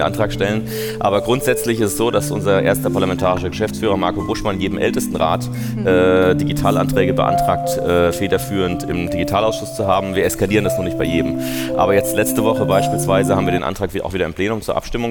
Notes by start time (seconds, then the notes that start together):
Already playing: D4
0.00 B2
0.35 A3
0.70 A4
1.06 D5
1.41 A4
1.77 D4
2.11 D3
2.48 C4
2.83 C4 F4
3.18 F2
3.53 G#3
3.86 G#3 D#4
4.20 G#2
4.54 G#3
4.88 G#3 B3
5.21 B2
5.55 A3
5.88 A3 D4
6.23 D3
6.57 C4
6.93 C5
7.28 F5
7.64 C5
7.99 F4
8.33 C3
8.69 D4
9.06 D5
9.42 E5
9.79 D5
10.15 E4
10.49 C3
10.65 E5
10.83 E4
11.00 C4
11.18 E4
11.35 E5
11.53 E4
11.69 C5
11.86 E5
12.05 E4
12.22 C4
12.39 C5
12.56 D3
12.74 F5
12.92 F4
13.07 C4
13.25 F4
13.42 F5